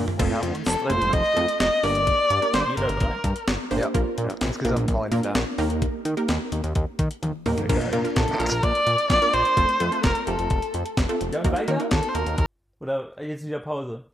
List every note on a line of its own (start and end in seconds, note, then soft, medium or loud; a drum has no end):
0.08 floor tom loud
0.19 0.29 F1 loud
0.19 0.65 A3 medium
0.19 0.65 C4 medium
0.19 0.65 F4 medium
0.19 0.65 A4 loud
0.19 kick loud
0.19 closed hi-hat medium
0.19 crash medium
0.43 0.52 F2 loud
0.43 closed hi-hat medium
0.55 closed hi-hat medium
0.66 0.76 F1 loud
0.66 0.88 A4 medium
0.66 snare loud
0.66 closed hi-hat medium
0.89 0.99 F1 loud
0.89 1.20 A3 medium
0.89 1.20 C4 medium
0.89 1.20 F4 medium
0.89 1.20 A4 medium
0.89 1.15 C5 loud
0.89 closed hi-hat medium
1.02 1.11 F1 loud
1.02 closed hi-hat medium
1.13 1.23 F1 loud
1.13 1.60 D#5 loud
1.13 kick loud
1.13 closed hi-hat medium
1.36 1.46 F2 loud
1.36 1.82 A3 medium
1.36 1.82 C4 medium
1.36 1.82 F4 medium
1.36 1.82 A4 medium
1.36 closed hi-hat medium
1.48 closed hi-hat medium
1.60 1.70 F1 loud
1.60 1.85 D#5 loud
1.60 snare loud
1.60 closed hi-hat medium
1.83 2.12 G1 medium
1.83 2.30 A#3 medium
1.83 2.30 D4 medium
1.83 2.30 G4 medium
1.83 2.30 A#4 medium
1.83 2.56 D5 loud
1.83 open hi-hat medium
1.95 closed hi-hat medium
2.07 kick loud
2.07 closed hi-hat medium
2.30 2.40 G2 loud
2.30 closed hi-hat medium
2.42 3.03 A#3 medium
2.42 3.03 D4 medium
2.42 3.03 G4 medium
2.42 3.03 A#4 medium
2.42 closed hi-hat soft
2.54 2.63 G1 loud
2.54 2.77 C5 medium
2.54 snare loud
2.54 closed hi-hat medium
2.77 2.87 G1 loud
2.77 3.44 A#4 medium
2.77 closed hi-hat medium
2.89 2.98 G1 loud
2.89 closed hi-hat medium
3.00 3.10 G1 loud
3.00 kick loud
3.00 closed hi-hat medium
3.24 3.34 G2 loud
3.24 kick medium
3.24 closed hi-hat medium
3.36 closed hi-hat medium
3.48 3.57 G1 loud
3.48 snare loud
3.48 closed hi-hat medium
3.71 3.81 G1 loud
3.71 3.86 A#3 medium
3.71 3.86 D4 medium
3.71 3.86 G4 medium
3.71 3.86 C5 loud
3.71 open hi-hat medium
3.83 closed hi-hat medium
3.94 4.04 A#1 loud
3.94 4.40 A#3 medium
3.94 4.40 D4 medium
3.94 4.40 F4 medium
3.94 4.40 A#4 loud
3.94 kick loud
3.94 closed hi-hat medium
4.18 4.27 A#2 loud
4.18 closed hi-hat medium
4.30 closed hi-hat medium
4.41 4.51 A#1 loud
4.41 snare loud
4.41 closed hi-hat medium
4.65 4.74 A#1 loud
4.65 4.95 A#3 medium
4.65 4.95 D4 medium
4.65 4.95 F4 medium
4.65 4.95 A#4 loud
4.65 closed hi-hat medium
4.76 4.86 A#1 loud
4.76 closed hi-hat medium
4.88 4.98 A#1 loud
4.88 kick loud
4.88 closed hi-hat medium
5.11 5.21 A#2 loud
5.11 5.57 A#3 medium
5.11 5.57 D4 medium
5.11 5.57 F4 medium
5.11 5.57 A#4 loud
5.11 closed hi-hat medium
5.23 closed hi-hat medium
5.35 5.44 A#1 loud
5.35 snare loud
5.35 closed hi-hat medium
5.58 5.87 D#2 loud
5.58 6.05 A#3 loud
5.58 6.05 D#4 medium
5.58 6.05 G4 medium
5.58 6.05 A#4 loud
5.58 open hi-hat medium
5.70 closed hi-hat medium
5.82 kick loud
5.82 closed hi-hat medium
6.05 6.15 D#3 loud
6.05 closed hi-hat medium
6.17 6.78 A#3 medium
6.17 6.78 D#4 medium
6.17 6.78 G4 medium
6.17 6.78 A#4 loud
6.17 closed hi-hat medium
6.28 6.38 D#2 loud
6.28 snare loud
6.28 closed hi-hat medium
6.52 6.62 D#2 loud
6.52 closed hi-hat medium
6.64 6.73 D#2 loud
6.64 closed hi-hat medium
6.75 6.85 D#2 loud
6.75 kick loud
6.75 closed hi-hat medium
6.99 7.09 D#3 loud
6.99 kick medium
6.99 closed hi-hat medium
7.11 closed hi-hat medium
7.23 7.32 D#2 loud
7.23 closed hi-hat medium
7.23 high tom medium
7.46 7.55 D#2 loud
7.46 7.61 A#3 medium
7.46 7.61 D#4 medium
7.46 7.61 G4 medium
7.46 7.61 A#4 loud
7.46 mid tom medium
7.46 open hi-hat medium
7.58 closed hi-hat medium
7.58 floor tom medium
7.69 7.79 A#1 loud
7.69 7.85 A#3 medium
7.69 7.85 D4 medium
7.69 7.85 F4 medium
7.69 7.85 A#4 loud
7.69 kick loud
7.69 closed hi-hat medium
7.69 crash medium
7.81 closed hi-hat soft
7.93 8.02 A#2 loud
7.93 8.00 A#3 medium
7.93 8.00 D4 medium
7.93 8.00 F4 medium
7.93 8.00 A#4 loud
7.93 closed hi-hat medium
8.04 8.27 A#3 medium
8.04 8.27 D4 medium
8.04 8.27 F4 medium
8.04 8.27 A#4 medium
8.04 closed hi-hat soft
8.16 8.26 A#1 loud
8.16 8.41 A4 medium
8.16 kick loud
8.16 snare loud
8.16 closed hi-hat medium
8.28 closed hi-hat medium
8.40 8.49 A#1 loud
8.40 8.93 A#3 medium
8.40 8.93 D4 medium
8.40 8.93 F4 medium
8.40 8.93 A#4 medium
8.40 8.65 A#4 medium
8.40 closed hi-hat medium
8.52 8.61 A#1 medium
8.52 closed hi-hat medium
8.63 8.73 A#1 loud
8.63 9.10 D5 loud
8.63 kick loud
8.63 closed hi-hat medium
8.75 closed hi-hat medium
8.87 8.96 A#2 loud
8.87 closed hi-hat medium
8.98 closed hi-hat medium
9.10 9.19 A#1 loud
9.10 9.35 D5 loud
9.10 kick loud
9.10 snare loud
9.10 closed hi-hat medium
9.22 9.45 A#3 medium
9.22 9.45 D4 medium
9.22 9.45 F4 medium
9.22 9.45 A#4 medium
9.22 closed hi-hat medium
9.33 9.43 A#1 loud
9.33 10.03 C5 loud
9.33 closed hi-hat medium
9.45 closed hi-hat medium
9.57 9.66 F1 loud
9.57 9.72 A3 medium
9.57 9.72 C4 medium
9.57 9.72 F4 medium
9.57 9.72 A4 medium
9.57 kick loud
9.57 closed hi-hat medium
9.69 closed hi-hat soft
9.80 9.90 F2 medium
9.80 9.88 A3 medium
9.80 9.88 C4 medium
9.80 9.88 F4 medium
9.80 9.88 A4 medium
9.80 closed hi-hat medium
9.92 10.15 A3 medium
9.92 10.15 C4 medium
9.92 10.15 F4 medium
9.92 10.15 A4 medium
9.92 closed hi-hat soft
10.03 10.13 F1 loud
10.03 10.26 A#4 medium
10.03 kick loud
10.03 snare loud
10.03 closed hi-hat medium
10.15 closed hi-hat medium
10.27 10.37 F1 loud
10.27 10.81 A3 medium
10.27 10.80 C4 medium
10.27 10.80 F4 medium
10.27 10.80 G4 medium
10.27 10.94 A4 medium
10.27 closed hi-hat medium
10.39 10.48 F1 loud
10.39 closed hi-hat medium
10.50 10.60 F1 loud
10.50 kick loud
10.50 closed hi-hat medium
10.62 closed hi-hat medium
10.74 10.84 F2 loud
10.74 closed hi-hat medium
10.86 closed hi-hat medium
10.97 11.07 F1 medium
10.97 kick loud
10.97 snare loud
10.97 closed hi-hat medium
11.09 11.32 A3 medium
11.09 11.32 C4 medium
11.09 11.32 F4 medium
11.09 11.32 A4 loud
11.09 closed hi-hat medium
11.21 11.31 F1 medium
11.21 closed hi-hat medium
11.33 closed hi-hat medium
11.44 11.54 D#2 loud
11.44 11.60 A#3 medium
11.44 11.60 D#4 medium
11.44 11.60 F#4 medium
11.44 11.60 A#4 loud
11.44 kick loud
11.44 closed hi-hat medium
11.56 closed hi-hat soft
11.68 11.77 D#3 loud
11.68 11.76 A#3 medium
11.68 11.76 D#4 medium
11.68 11.76 F#4 medium
11.68 11.76 A#4 loud
11.68 closed hi-hat medium
11.80 12.03 A#3 medium
11.80 12.03 D#4 medium
11.80 12.03 F#4 medium
11.80 12.03 A#4 medium
11.80 closed hi-hat medium
11.91 12.01 D#2 loud
11.91 12.11 A4 medium
11.91 kick loud
11.91 snare loud
11.91 closed hi-hat medium
12.03 closed hi-hat medium
12.09 12.16 C5 medium
12.15 12.24 D#2 loud
12.15 12.46 A#3 medium
12.15 12.46 D#4 medium
12.15 12.46 F#4 medium
12.15 12.38 A#4 medium
12.15 12.46 A#4 medium
12.15 closed hi-hat medium
12.26 12.36 D#2 loud
12.26 closed hi-hat medium
12.38 12.46 D#2 loud
12.38 12.46 A#4 medium
12.38 kick loud
12.38 closed hi-hat medium